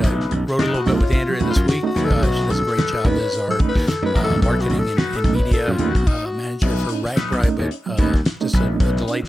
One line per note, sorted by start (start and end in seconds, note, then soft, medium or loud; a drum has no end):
0.00 0.25 B1 loud
0.00 0.16 B2 medium
0.00 0.16 F#3 medium
0.00 0.20 A3 medium
0.00 0.29 A3 medium
0.00 0.29 C#4 medium
0.00 kick loud
0.00 closed hi-hat medium
0.05 0.30 D#4 medium
0.05 0.30 B4 loud
0.05 muted conga soft
0.20 snare soft
0.31 0.43 B1 loud
0.31 0.43 C#4 medium
0.31 0.44 D#4 medium
0.31 closed hi-hat medium
0.31 muted conga medium
0.47 muted clean electric guitar stroke soft
0.47 snare soft
0.58 0.71 B2 medium
0.58 0.71 F#3 medium
0.58 0.80 A3 medium
0.58 0.80 C#4 medium
0.58 0.79 D#4 medium
0.58 0.80 D#4 medium
0.58 0.81 B4 medium
0.58 snare loud
0.58 closed hi-hat medium
0.58 high conga medium
0.74 0.97 F#4 medium
0.74 muted slap bass stroke soft
0.74 closed hi-hat soft
0.85 0.98 B1 medium
0.85 0.98 A3 medium
0.85 0.98 C#4 medium
0.85 0.98 D#4 medium
0.85 muted clean electric guitar stroke soft
0.85 snare soft
0.85 open hi-hat medium
0.85 low conga medium
0.95 1.13 F4 medium
1.01 1.12 A3 soft
1.01 1.13 C#4 medium
1.01 1.13 D#4 medium
1.01 1.14 C#5 medium
1.01 kick medium
1.13 1.20 C#4 soft
1.13 1.20 D#4 medium
1.13 1.34 F4 medium
1.13 muted clean electric guitar stroke soft
1.13 kick medium
1.13 closed hi-hat medium
1.29 1.38 B2 medium
1.29 1.38 F#3 medium
1.29 1.49 F#4 medium
1.40 1.57 A3 medium
1.40 1.53 A3 medium
1.40 1.53 C#4 medium
1.40 1.56 C#4 medium
1.40 1.53 D#4 medium
1.40 1.56 D#4 medium
1.40 1.55 B4 medium
1.40 muted slap bass stroke soft
1.40 closed hi-hat medium
1.40 muted conga medium
1.40 low conga medium
1.50 1.67 F4 medium
1.56 1.65 F#2 medium
1.56 muted clean electric guitar stroke soft
1.56 kick medium
1.68 1.85 F#4 medium
1.68 muted clean electric guitar stroke soft
1.68 snare loud
1.68 closed hi-hat medium
1.68 high conga medium
1.83 1.93 A3 medium
1.83 1.93 C#4 medium
1.83 1.93 D#4 loud
1.83 2.06 F#4 loud
1.83 muted clean electric guitar stroke medium
1.95 2.08 D#2 medium
1.95 2.08 B2 medium
1.95 2.08 F#3 medium
1.95 2.15 A3 medium
1.95 2.11 C#4 loud
1.95 2.10 D#4 medium
1.95 2.09 B4 loud
1.95 snare soft
1.95 closed hi-hat medium
2.04 2.24 A4 loud
2.11 2.20 A#1 medium
2.11 2.20 A3 medium
2.11 2.20 C#4 medium
2.11 2.21 D#4 medium
2.11 muted clean electric guitar stroke soft
2.11 kick medium
2.11 high conga medium
2.23 2.44 B1 loud
2.23 2.35 B2 medium
2.23 2.35 F#3 medium
2.23 2.48 A3 medium
2.23 2.48 C#4 loud
2.23 2.49 D#4 medium
2.23 2.52 F#4 loud
2.23 2.49 B4 loud
2.23 kick loud
2.23 closed hi-hat medium
2.39 snare soft
2.50 2.62 B1 loud
2.50 2.62 C#4 medium
2.50 2.63 D#4 medium
2.50 3.07 A4 loud
2.50 closed hi-hat medium
2.50 muted conga medium
2.65 muted clean electric guitar stroke soft
2.65 snare soft
2.77 2.90 B2 medium
2.77 2.90 F#3 medium
2.77 2.98 A3 medium
2.77 2.98 C#4 medium
2.77 2.98 D#4 medium
2.77 2.98 B4 medium
2.77 snare loud
2.77 closed hi-hat medium
2.77 high conga medium
2.93 muted slap bass stroke soft
3.04 3.17 D#2 medium
3.04 3.17 A3 medium
3.04 3.17 C#4 medium
3.04 3.17 D#4 medium
3.04 3.50 B4 loud
3.04 muted clean electric guitar stroke medium
3.04 kick loud
3.04 open hi-hat medium
3.04 low conga medium
3.19 3.30 A3 medium
3.19 3.31 C#4 medium
3.19 3.31 D#4 medium
3.19 3.32 C#5 medium
3.31 3.39 C#4 soft
3.31 3.39 D#4 medium
3.31 muted clean electric guitar stroke medium
3.31 closed hi-hat medium
3.48 3.58 B2 medium
3.48 3.58 F#3 medium
3.48 3.59 A4 loud
3.59 3.76 A3 medium
3.59 3.72 A3 medium
3.59 3.75 C#4 medium
3.59 3.72 C#4 medium
3.59 3.74 D#4 medium
3.59 3.72 D#4 medium
3.59 3.74 B4 medium
3.59 muted slap bass stroke soft
3.59 kick medium
3.59 closed hi-hat medium
3.59 muted conga medium
3.69 3.89 B4 loud
3.75 3.85 D#2 medium
3.75 muted clean electric guitar stroke medium
3.75 kick medium
3.75 snare soft
3.86 4.05 A4 loud
3.86 muted clean electric guitar stroke soft
3.86 snare loud
3.86 closed hi-hat medium
3.86 high conga medium
4.02 4.12 F#2 medium
4.02 4.12 A3 medium
4.02 4.12 C#4 medium
4.02 4.13 D#4 medium
4.02 4.23 B4 loud
4.02 muted clean electric guitar stroke medium
4.14 4.27 A1 medium
4.14 4.27 B2 medium
4.14 4.27 F#3 medium
4.14 4.35 A3 loud
4.14 4.30 C#4 loud
4.14 4.29 D#4 loud
4.14 4.29 B4 loud
4.14 kick medium
4.14 closed hi-hat medium
4.24 4.41 A4 loud
4.30 4.40 A#1 medium
4.30 4.40 A3 medium
4.30 4.40 C#4 medium
4.30 4.40 D#4 medium
4.30 muted clean electric guitar stroke soft
4.30 high conga medium
4.42 4.64 B1 loud
4.42 4.55 F#3 medium
4.42 4.67 A3 medium
4.42 4.68 C#4 medium
4.42 4.68 D#4 medium
4.42 4.62 A4 loud
4.42 4.68 B4 loud
4.42 kick loud
4.42 closed hi-hat medium
4.42 muted conga soft
4.59 4.80 F#4 medium
4.59 snare soft
4.69 4.82 B1 loud
4.69 4.82 C#4 medium
4.69 4.82 D#4 medium
4.69 closed hi-hat medium
4.69 muted conga medium
4.79 4.99 A4 loud
4.85 muted clean electric guitar stroke medium
4.85 snare soft
4.96 5.09 B2 medium
4.96 5.09 F#3 medium
4.96 5.17 A3 medium
4.96 5.17 C#4 medium
4.96 5.18 D#4 medium
4.96 5.18 F#4 medium
4.96 5.18 B4 medium
4.96 snare loud
4.96 closed hi-hat medium
4.96 high conga medium
5.13 5.36 A4 loud
5.13 muted slap bass stroke medium
5.13 closed hi-hat medium
5.24 5.36 B1 loud
5.24 5.37 A3 medium
5.24 5.37 C#4 medium
5.24 5.37 D#4 loud
5.24 muted clean electric guitar stroke medium
5.24 kick loud
5.24 snare soft
5.24 closed hi-hat medium
5.24 low conga loud
5.35 5.52 B4 medium
5.39 5.51 A3 medium
5.39 5.52 C#4 medium
5.39 5.52 D#4 medium
5.39 5.53 C#5 medium
5.39 kick medium
5.51 5.58 C#4 soft
5.51 5.58 D#4 medium
5.51 5.73 A4 loud
5.51 muted clean electric guitar stroke soft
5.51 kick medium
5.51 closed hi-hat medium
5.68 5.77 F#2 medium
5.68 5.77 B2 medium
5.68 5.77 F#3 medium
5.68 5.91 F4 medium
5.78 5.91 D#2 medium
5.78 5.91 A3 medium
5.78 5.96 A3 medium
5.78 5.92 C#4 medium
5.78 5.95 C#4 medium
5.78 5.92 D#4 medium
5.78 5.95 D#4 medium
5.78 5.94 B4 medium
5.78 closed hi-hat medium
5.78 muted conga medium
5.78 low conga medium
5.89 6.09 F#4 medium
5.95 6.04 B1 medium
5.95 muted clean electric guitar stroke soft
5.95 kick medium
5.95 closed hi-hat medium
6.07 6.27 D#4 medium
6.07 kick loud
6.07 crash medium
6.26 6.62 F#4 medium
6.62 6.83 B1 loud
6.62 6.74 B2 medium
6.62 6.74 F#3 medium
6.62 6.87 A3 medium
6.62 6.87 C#4 loud
6.62 6.88 D#4 loud
6.62 6.88 B4 loud
6.62 kick loud
6.62 crash loud
6.78 snare soft
6.89 7.01 C#4 medium
6.89 7.02 D#4 medium
6.89 closed hi-hat medium
7.04 muted clean electric guitar stroke soft
7.04 muted slap bass stroke soft
7.04 snare soft
7.16 7.29 B2 medium
7.16 7.29 F#3 medium
7.16 7.36 A3 medium
7.16 7.37 C#4 medium
7.16 7.37 D#4 loud
7.16 7.37 B4 medium
7.16 snare loud
7.16 closed hi-hat medium
7.32 7.41 B1 medium
7.32 closed hi-hat medium
7.43 7.56 A3 medium
7.43 7.56 C#4 medium
7.43 7.56 D#4 medium
7.43 muted clean electric guitar stroke soft
7.43 kick loud
7.43 closed hi-hat medium
7.58 7.68 D#2 medium
7.58 7.70 A3 soft
7.58 7.70 C#4 medium
7.58 7.70 D#4 medium
7.58 7.72 C#5 medium
7.71 7.77 C#4 soft
7.71 7.77 D#4 medium
7.71 muted clean electric guitar stroke soft
7.71 closed hi-hat medium
7.86 7.96 B2 medium
7.86 7.96 F#3 medium
7.97 8.20 D#2 medium
7.97 8.15 A3 medium
7.97 8.11 A3 medium
7.97 8.11 C#4 medium
7.97 8.13 C#4 medium
7.97 8.11 D#4 medium
7.97 8.13 D#4 medium
7.97 8.12 B4 medium
7.97 kick loud
7.97 closed hi-hat medium
8.13 muted clean electric guitar stroke soft
8.13 kick medium
8.13 snare soft
8.25 muted clean electric guitar stroke medium
8.25 snare loud
8.25 closed hi-hat medium
8.41 8.50 A3 medium
8.41 8.51 C#4 medium
8.41 8.51 D#4 medium
8.41 muted clean electric guitar stroke soft
8.53 8.67 B1 medium
8.53 8.65 B2 medium
8.53 8.65 F#3 medium
8.53 8.73 A3 medium
8.53 8.69 C#4 loud
8.53 8.68 D#4 medium
8.53 8.67 B4 loud
8.53 kick medium
8.53 closed hi-hat medium
8.67 8.77 A#1 medium
8.67 8.78 A3 medium
8.67 8.78 C#4 medium
8.67 8.78 D#4 medium
8.67 muted clean electric guitar stroke medium
8.80 9.02 B1 loud
8.80 8.93 B2 medium
8.80 8.93 F#3 medium
8.80 9.05 A3 medium
8.80 9.06 C#4 medium
8.80 9.06 D#4 medium
8.80 9.06 B4 medium
8.80 kick loud
8.80 closed hi-hat medium
8.96 snare soft
9.08 9.20 C#4 medium
9.08 9.20 D#4 medium
9.08 closed hi-hat medium
9.22 muted clean electric guitar stroke medium
9.22 muted slap bass stroke medium
9.22 snare soft